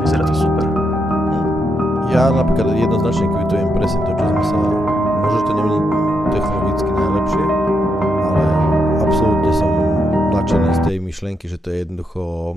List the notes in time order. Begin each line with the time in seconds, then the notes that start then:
0.04 D#1 D#2 G5
0.23 D#6
0.41 G3 D#4 G5
0.59 G4
0.76 G3 D#4 D#6
0.93 G5
1.11 G3 D#4 D#6
1.27 G5
1.44 G3 D#4 G4
1.61 A#2
1.79 G3 D#4 D#6
1.97 G5
2.12 E1 E2 E5
2.30 B5
2.48 G3 E5
2.64 G4
2.82 G3 B5
3.00 E5
3.16 G3 B5
3.34 E5
3.51 G3 G4
3.68 B2
3.84 G3 B5
4.02 E5
4.18 G#1 G#2 D#5
4.36 C6
4.54 G#3 D#4 D#5
4.71 G#4
4.87 G#3 D#4 C6
5.06 D#5
5.24 G#3 D#4 C6
5.41 D#5
5.58 G#3 D#4 G#4
5.75 D#3
5.92 G#3 D#4 C6
6.08 D#5
6.25 C2 D#5
6.43 C6
6.61 G3 D#4 D#5
6.79 G4
6.98 G3 D#4 C6
7.16 D#5
7.33 G3 D#4 C6
7.49 D#5
7.67 G3 D#4 G4
7.84 G2
8.01 G3 D#4 C6
8.18 D#5
8.34 D#1 D#2 D#5
8.53 A#5
8.72 G3 D#4 D#5
8.90 G4
9.07 G3 D#4 A#5
9.25 D#5
9.43 G3 D#4 A#5
9.61 D#5
9.77 G3 D#4 G4
9.96 A#2
10.13 G3 D#4 A#5
10.32 D#5
10.49 E1 E2 B4
10.69 G5
10.86 E3 B3 B4